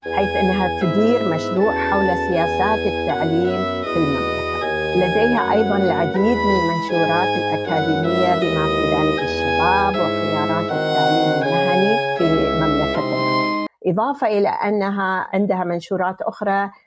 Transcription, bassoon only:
\new Staff \with { instrumentName = "Bassoon" } { \clef bass \time 3/4 \key e \major \tempo 4 = 79 e,4 gis,4 e,4 | e,4 fis,4 e,4 | dis,4 fis,4 e,8 r8 | gis,4 fis,4 dis,4 |
\key cis \minor e,4 gis,4 ees4 | cis4 cis,4 bis,8 r8 | }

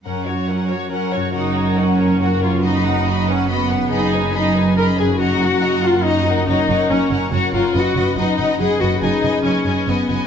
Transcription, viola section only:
\new Staff \with { instrumentName = "Viola section" } { \time 3/4 \key fis \major \tempo 4 = 141 cis'8 fis'8 cis'8 fis'8 cis'8 fis'8 | dis'4 cis'4 fis'8 eis'8 | dis'4. cis'8 b4 | dis'4 dis'4 ais'8 gis'8 |
fis'4. eis'8 dis'4 | dis'4 cis'4 fis'8 eis'8 | fis'4 dis'4 gis'8 fis'8 | dis'4 cis'4 b4 | }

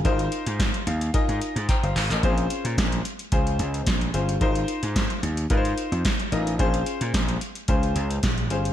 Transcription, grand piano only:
\new Staff \with { instrumentName = "Grand piano" } { \time 4/4 \key bes \dorian \tempo 4 = 110 << { r4. f''8 aes''4 <c'' g'' bes''>16 <c'' f''>8 <bes' ees''>16~ | <bes' ees''>16 r2. r8. | r1 | r1 | } \\ { <ees' f' bes' c''>4. r8 <ees' f' bes' ees''>4 r4 | <c' des' f' aes' c''>4. r8 <des' f' aes' c''>4 r8 <des' f' aes' c''>8 | <ees' f' bes' c''>4. r8 <ees' f' bes' ces'' c''>4 r8 <ees' f' bes' ees''>8 | <des' f' aes' c''>4. r8 <des' f' aes' c''>4 r8 <des' f' aes' c''>8 | } >> }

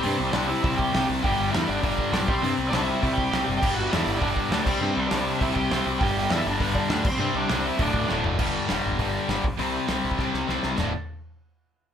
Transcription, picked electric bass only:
\new Staff \with { instrumentName = "Picked electric bass" } { \clef bass \time 4/4 \key c \lydian \tempo 4 = 201 g,8 c,8 c,4 c,8 c,8 c,8 c,8 | g,,8 g,,8 e,8 g,,8 g,,4 b,,8 c,8 | g,8 c,8 c,4 c,8 c,8 c,8 fis,,8 | g,,8 g,,8 e,8 g,,8 g,,4 d,8 c,8 |
g,8 c,8 c,4 c,8 c,8 c,8 c,8 | g,,8 g,,8 e,8 g,,8 g,,4 d,8 c,8 | g,8 c,8 c,4 d,,8 d,,8 d,,8 fis,,8 | g,,4 e,,8 g,,8 g,,4 g,,8 c,8 |
c,4 c,8 c,8 c,8 c,8 c,8 c,8 | d,,8 r2. r8 | }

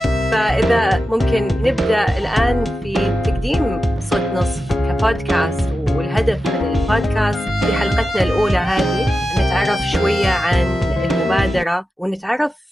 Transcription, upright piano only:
\new Staff \with { instrumentName = "Upright piano" } { \time 4/4 \key c \phrygian \tempo 4 = 103 << { c4. r4 r16 <e' c''>16 <g' e''>16 <bes' g''>8 bes''16~ | bes''16 r2. r8. | des4. r2 r8 | aes,4. r2 r8 |
c4. r2 r8 | } \\ { <c' g' bes' e''>8 r8 <c' g' bes' e''>8 r8 <c' g' bes' e''>8 r4. | <c' f' aes' f''>8 r8 <c' f' aes' f''>8 r8 <c' f' aes' f''>8 r8 <c' f' aes' f''>8 r8 | <des' f' aes' f''>8 r8 <des' f' aes' f''>8 r8 <des' f' aes' f''>8 r8 <des' f' aes' f''>8 r8 | <c' ees' aes' ees''>8 r8 <c' ees' aes' ees''>8 r8 <c' ees' aes' ees''>8 r8 <c' ees' aes' ees''>8 r8 |
<c' g' bes' e''>8 r8 <c' g' bes' g''>8 r8 <c' g' bes' e''>8 r8 <c' g' bes' e''>8 r8 | } >> }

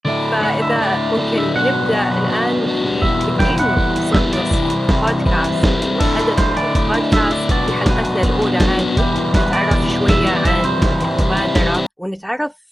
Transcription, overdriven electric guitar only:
\new Staff \with { instrumentName = "Overdriven electric guitar" } { \time 4/4 \key d \mixolydian \tempo 4 = 162 <d a d' e'>4 <d a d' e'>8 <a d' e'>8 <d a d' e'>4 <d a d' e'>8 <a d' e'>8 | <b, fis b d' fis'>4 <b, fis b d' fis'>8 <b d' fis'>8 <fis b d' fis'>4 <fis b d' fis'>8 <b d' fis'>8 | <e, b, e g b e'>4 <e, b, e g b e'>8 <e g b e'>8 <e g b e'>4 <e g b e'>8 <e g b e'>8 | <c e g c' e'>4 <c e g c' e'>8 <g c' e'>8 <e g c' e'>4 <e g c' e'>8 <g c' e'>8 |
<d a d' e'>8 <d a d' e'>8 <d a d' e'>8 <d a d' e'>8 <d a d' e'>8 <d a d' e'>8 <d a d' e'>8 <d a d' e'>8 | <b, fis b d' fis'>8 <b, fis b d' fis'>8 <b, fis b d' fis'>8 <b, fis b d' fis'>8 <b, fis b d' fis'>8 <b, fis b d' fis'>8 <b, fis b d' fis'>8 <b, fis b d' fis'>8 | <e, b, e g b e'>8 <e, b, e g b e'>8 <e, b, e g b e'>8 <e, b, e g b e'>8 <e, b, e g b e'>8 <e, b, e g b e'>8 <e, b, e g b e'>8 <e, b, e g b e'>8 | <c e g c' e'>8 <c e g c' e'>8 <c e g c' e'>8 <c e g c' e'>8 <c e g c' e'>8 <c e g c' e'>8 <c e g c' e'>8 <c e g c' e'>8 | }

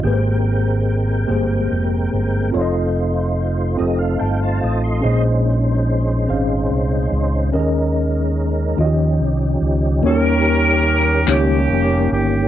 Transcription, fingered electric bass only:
\new Staff \with { instrumentName = "Fingered electric bass" } { \clef bass \time 6/8 \key ees \mixolydian \tempo 4. = 48 aes,,4. g,,8 f,,8 g,,8 | f,,4. f,,8 g,,8 a,,8 | bes,,4. aes,,8 c,8 des,8 | ees,4. ees,8 c,8 des,8 |
ees,4. des,8 f,,8 g,,8 | }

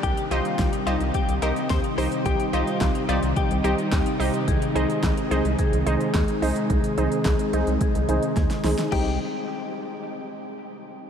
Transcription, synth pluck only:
\new Staff \with { instrumentName = "Synth pluck" } { \time 4/4 \key c \minor \tempo 4 = 108 r8 <ees' g' c'' ees''>8 r8 <ees' g' c'' ees''>8 r8 <ees' g' c'' ees''>8 r8 <ees' g' c'' ees''>8 | r8 <ees' g' c'' ees''>8 r8 <ees' g' c'' d''>8 r8 <ees' g' c'' ees''>8 r8 <ees' g' c'' ees''>8 | r8 <ees' aes' c'' ees''>8 r8 <ees' aes' c'' ees''>8 r8 <ees' aes' c'' ees''>8 r8 <ees' aes' c'' ees''>8 | r8 <ees' aes' c'' ees''>8 r8 <ees' aes' c'' ees''>8 r8 <ees' aes' c'' ees''>8 r8 <ees' aes' c'' ees''>8 |
<ees' g' c'' ees''>8 r2. r8 | }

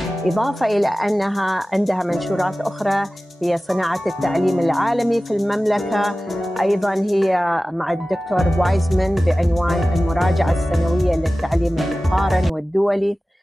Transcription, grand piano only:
\new Staff \with { instrumentName = "Grand piano" } { \time 4/4 \key e \dorian \tempo 4 = 115 << { r1 | r2. <b'' d'''>8 <a'' cis'''>16 <fis'' a''>16~ | <fis'' a''>16 r2. r8. | r2. fis''16 b''16 <fis'' a''>16 fis''16~ |
fis''16 r2. r8. | r2 r8 fis''8 <a'' cis'''>16 <fis'' a''>16 <d'' fis''>16 <cis'' e''>16 | } \\ { <e e' g' d'' fis''>1 | <d d' e' fis' cis'' e''>1 | <cis cis' b' d'' eis''>2. <g d' a' bes' f''>4 | <fis e' a' cis'' f'' fis''>2.~ <fis e' a' cis'' f'' fis''>8 r8 |
<e e' g' d'' fis''>4. r4 <e e' g' d'' f'' fis''>4 <e e' g' d'' fis''>8 | <d d' fis' cis'' e''>4. r4 <d d' f' fis' cis'' e''>4 r8 | } >> }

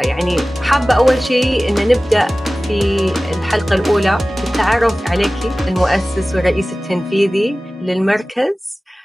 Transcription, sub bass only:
\new Staff \with { instrumentName = "Sub bass" } { \clef bass \time 4/4 \key cis \minor \tempo 4 = 173 cis,2 cis,4. r8 | d,2 fis,16 r8 d,4~ d,16 | e,2 e,2 | b,,2 dis,16 r8 b,,4~ b,,16 |
cis,16 r16 cis,2~ cis,8 r4 | r1 | }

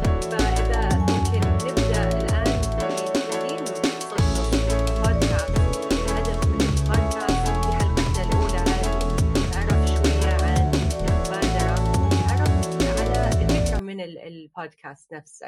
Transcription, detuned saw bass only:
\new Staff \with { instrumentName = "Detuned saw bass" } { \clef bass \time 4/4 \key d \lydian \tempo 4 = 174 d,,8 r8 a,,4. fis,4.~ | fis,8 r8 a,,4. r16 a,,4~ a,,16 | r1 | a,,2.~ a,,8 r16 e,,16~ |
e,,8 r8 e,,4. cis,4.~ | cis,8 r8 e,,4. r16 e,,4~ e,,16~ | e,,4 e,,4. a,,8 e,,8 e,,8 | d,2.~ d,8 r16 d,,16~ |
d,,8 r8 a,,4. fis,4.~ | fis,8 r8 a,,4. r16 a,,4~ a,,16 | }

